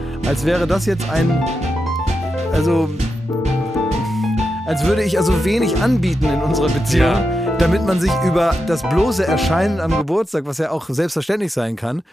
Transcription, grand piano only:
0.00 0.20 E3 medium
0.00 0.20 B3 medium
0.00 0.20 D4 medium
0.00 0.20 G#4 medium
0.00 0.21 B4 medium
1.15 1.85 D3 medium
1.15 1.86 B3 soft
1.15 1.86 C4 medium
1.15 1.86 G4 medium
1.29 1.44 F5 medium
1.41 1.51 A5 loud
1.55 1.62 F#5 medium
1.64 1.77 G5 medium
1.76 1.91 B5 medium
1.86 1.96 C6 loud
1.99 2.07 A5 medium
2.10 2.23 G5 medium
2.23 2.37 E5 medium
2.34 2.43 C5 medium
2.45 2.53 A4 medium
2.57 2.74 A#4 medium
3.29 3.72 E3 medium
3.29 3.72 A#3 medium
3.29 3.73 D4 soft
3.29 3.73 A4 medium
3.48 3.76 G5 medium
3.75 3.89 E3 medium
3.75 3.90 A#3 medium
3.75 3.90 D4 medium
3.75 3.90 A4 medium
3.75 3.92 A5 medium
3.94 4.22 A#5 loud
4.24 4.38 G#5 medium
4.39 4.67 A5 loud
4.71 4.84 F5 medium
4.87 5.15 C5 medium
5.16 5.30 A4 medium
5.33 5.61 B4 medium
5.59 5.74 F3 medium
5.59 5.74 A3 medium
5.59 5.74 E4 medium
5.59 5.74 G4 medium
6.24 6.51 A4 medium
6.24 6.95 E5 medium
6.24 6.95 F5 medium
6.24 6.95 A5 medium
6.51 6.66 F3 medium
6.51 6.66 B3 medium
6.51 6.66 E4 medium
6.51 6.66 A4 medium
7.00 7.14 G4 medium
7.00 7.14 D5 medium
7.00 7.14 E5 medium
7.00 7.14 G5 loud
7.17 7.45 F4 medium
7.17 7.45 B4 medium
7.17 7.45 D5 medium
7.17 7.44 F5 medium
7.46 7.88 E4 medium
7.46 7.88 A4 medium
7.46 7.88 B4 medium
7.46 7.88 E5 medium
8.08 8.79 C5 medium
8.08 8.79 E5 medium
8.08 8.79 G5 medium
8.08 8.79 C6 loud
8.83 8.98 B4 medium
8.83 8.99 E5 medium
8.83 8.98 G5 medium
8.83 8.98 B5 loud
9.00 9.29 A4 medium
9.00 9.28 A5 medium
9.27 9.42 E3 medium
9.27 9.42 B3 medium
9.27 9.42 C4 medium
9.27 9.42 G4 medium
9.27 9.72 C5 medium
9.27 9.71 E5 medium
9.27 9.71 G5 loud
9.91 10.01 C5 medium
9.91 10.01 E5 medium
9.91 10.01 G5 medium
9.91 10.01 C6 loud

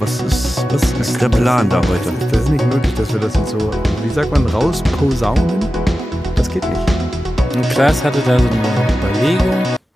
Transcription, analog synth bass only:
0.07 0.17 B2 medium
0.19 0.29 B2 medium
0.32 0.52 B1 loud
0.57 0.67 B2 medium
0.70 0.80 B2 loud
0.83 1.03 B1 loud
1.08 1.18 B2 medium
1.20 1.30 B2 medium
1.32 1.43 B1 loud
1.58 1.68 B2 medium
1.71 1.81 B2 medium
1.83 1.93 B1 loud
2.08 2.18 B2 medium
2.21 2.31 B2 medium
2.34 2.54 B1 loud
2.59 2.69 B2 medium
2.71 2.81 B2 loud
2.84 3.04 B1 loud
3.09 3.19 B2 medium
3.22 3.32 B2 medium
3.35 3.45 E2 loud
3.60 3.70 E1 medium
3.72 3.82 E1 medium
3.85 3.95 E2 loud
4.10 4.20 E1 medium
4.23 4.33 E1 medium
4.36 4.55 E2 loud
4.61 4.71 E1 medium
4.73 4.83 E1 loud
4.85 5.06 E2 loud
5.11 5.21 E1 medium
5.24 5.34 E1 medium
5.36 5.46 E2 loud
5.62 5.71 E1 medium
5.74 5.84 E1 medium
5.87 5.97 E2 loud
6.12 6.22 E1 medium
6.25 6.34 E1 medium
6.37 6.57 E2 loud
6.62 6.72 E1 medium
6.75 6.85 E1 medium
6.88 7.08 E2 loud
7.13 7.23 E1 medium
7.25 7.35 E1 medium
7.39 7.48 B1 loud
7.63 7.73 B2 medium
7.76 7.86 B2 medium
7.89 7.98 B1 loud
8.14 8.24 B2 medium
8.26 8.36 B2 medium
8.39 8.59 B1 loud
8.64 8.74 B2 medium
8.76 8.87 B2 loud
8.89 9.09 B1 loud
9.14 9.24 B2 medium
9.27 9.37 B2 medium
9.40 9.50 B1 loud
9.65 9.75 B2 medium

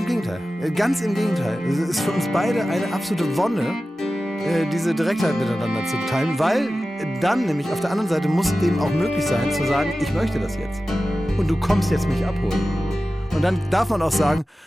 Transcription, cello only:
0.00 0.35 F3 medium
0.36 1.53 F3 medium
1.57 1.89 F3 medium
1.91 1.98 A3 medium
1.97 3.59 G3 loud
3.60 3.78 A#3 medium
4.00 4.83 G3 medium
4.82 5.61 A3 medium
5.62 6.39 C4 loud
6.42 6.84 A3 medium
6.82 7.63 G3 medium
7.64 8.02 F3 medium
8.05 8.89 F3 medium
8.88 10.11 D4 loud
10.09 10.50 A3 medium
10.48 10.91 G3 medium
10.89 11.28 F3 medium
11.29 13.68 F3 medium
14.13 14.38 F3 medium

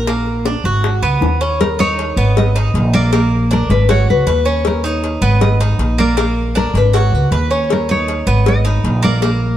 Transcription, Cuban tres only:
0.07 0.44 A#3 medium
0.46 0.64 D4 medium
0.65 1.02 F#4 medium
1.03 1.40 B3 medium
1.41 1.59 C#4 medium
1.79 2.16 D#4 medium
2.17 2.54 B3 medium
2.56 2.92 D#4 medium
2.94 3.11 A#3 loud
3.13 3.50 A#3 medium
3.51 3.88 D4 medium
3.89 4.26 F#4 medium
4.27 4.45 B4 medium
4.45 4.83 C#4 medium
4.84 5.21 D#4 medium
5.22 5.59 B3 medium
5.60 5.97 D#4 medium
5.98 6.16 A#3 loud
6.17 6.54 A#3 medium
6.55 6.92 D4 medium
6.93 7.30 F#4 medium
7.32 7.50 B4 medium
7.51 7.88 C#4 medium
7.89 8.26 D#4 medium
8.27 8.64 B3 medium
8.65 9.02 D#4 medium
9.03 9.21 A#3 loud
9.22 9.57 A#3 medium

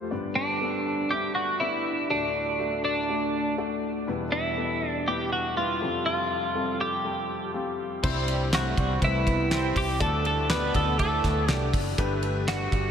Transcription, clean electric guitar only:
0.36 1.12 D4 medium
1.11 1.35 G4 medium
1.35 1.61 F#4 medium
1.60 2.10 E4 medium
2.10 2.83 D4 medium
2.85 3.55 D4 medium
4.32 4.89 E4 medium
4.89 5.09 D4 medium
5.08 5.32 G4 medium
5.33 5.57 F#4 medium
5.57 6.05 F4 medium
6.06 6.81 F4 medium
6.81 7.51 G4 medium
8.55 9.00 F#4 medium
9.04 9.80 E4 medium
9.78 10.01 G4 loud
10.01 10.25 A4 loud
10.26 10.50 A4 medium
10.50 10.75 B4 loud
10.76 10.98 A4 medium
11.00 11.52 A4 medium
11.52 11.70 G4 medium
12.48 12.90 F#4 medium

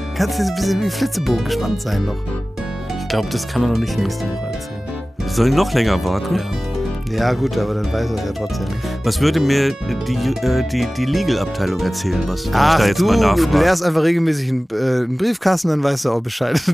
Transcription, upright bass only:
0.00 0.46 D2 medium
0.60 1.13 A1 medium
1.26 1.78 G#1 medium
1.92 2.45 G1 medium
2.58 3.10 F#1 medium
3.23 3.76 C#2 medium
3.88 4.41 A1 medium
4.54 5.07 D2 medium
5.19 5.72 G1 medium
5.85 6.38 D2 medium
6.51 7.04 E1 medium
7.18 7.70 A1 medium
7.83 8.36 D2 medium
8.50 9.02 B1 medium
9.15 9.67 E2 medium
9.81 10.33 A1 medium
10.46 10.99 D2 medium
11.12 11.65 A1 medium
11.79 12.05 F#2 medium
12.12 12.40 F#1 medium
12.45 12.72 G1 medium
12.77 13.05 A#1 medium
13.10 13.63 B1 medium

